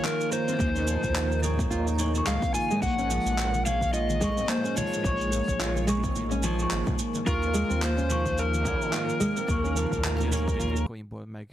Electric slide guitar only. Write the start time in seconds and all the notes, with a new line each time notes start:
0.05 A#4
0.33 C5
2.27 F5
2.55 G#5
2.82 F#5
3.66 F5
3.94 D#5
4.50 C5
4.78 C#5
7.27 A#4
7.83 C5
8.39 A#4